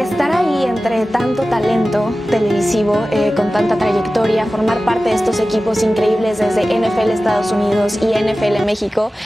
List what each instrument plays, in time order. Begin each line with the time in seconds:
Already playing: grand piano F#3 G#3 A3
0.11 grand piano F#3, nylon-string guitar F4
0.32 grand piano F#3, nylon-string guitar F#4
0.54 grand piano F#3
0.76 grand piano G#3, nylon-string guitar G#4
0.97 grand piano A3
1.20 grand piano C#3, nylon-string guitar G#4
1.41 grand piano C#3, nylon-string guitar F4
1.63 grand piano F3, nylon-string guitar F#4
1.85 grand piano C#3, nylon-string guitar G#4
2.07 grand piano C#3
2.28 grand piano C#3, nylon-string guitar G#4
2.50 grand piano F3, nylon-string guitar F4
2.71 grand piano G#3
2.94 grand piano D3, nylon-string guitar D4
3.15 grand piano D3, nylon-string guitar C#4
3.37 grand piano F#3, nylon-string guitar F#4
3.59 grand piano D3, nylon-string guitar F4
3.81 grand piano D3, nylon-string guitar F#4
4.02 grand piano D3
4.24 grand piano F#3, nylon-string guitar G#4
4.46 grand piano A3
4.68 grand piano F#3, nylon-string guitar G#4
4.89 grand piano F#3, nylon-string guitar F4
5.11 grand piano G#3, nylon-string guitar F#4
5.32 grand piano F#3, nylon-string guitar G#4
5.54 grand piano F#3
5.76 grand piano F#3, nylon-string guitar A4
5.98 grand piano G#3, nylon-string guitar F#4
6.20 grand piano A3
6.41 grand piano F#3, nylon-string guitar F#4
6.63 grand piano F#3, nylon-string guitar F4
6.85 grand piano G#3, nylon-string guitar F#4
7.07 grand piano F#3, nylon-string guitar F4
7.28 grand piano F#3, nylon-string guitar F#4
7.50 grand piano F#3
7.72 grand piano G#3, nylon-string guitar G#4
7.93 grand piano A3
8.15 grand piano C#3, nylon-string guitar G#4
8.37 grand piano C#3, nylon-string guitar F4
8.59 grand piano F3, nylon-string guitar F#4